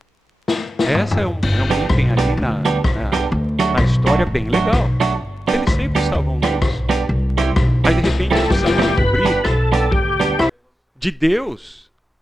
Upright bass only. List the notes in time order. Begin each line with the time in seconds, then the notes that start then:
1.43 G1
1.90 B1
2.37 D2
2.84 C2
3.32 D2
3.78 B1
4.26 A1
4.73 B1
5.21 G1
5.68 D2
6.14 D2
6.62 B1
7.09 C2
7.56 B1
8.04 C2
8.51 F#1
8.98 G1
9.45 B1
9.92 D2
10.39 C2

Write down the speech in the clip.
Essa é um, é um item ali na, na, na história bem legal. Eles sempre estavam nus. Aí de repente eles precisaram se cobrir de Deus.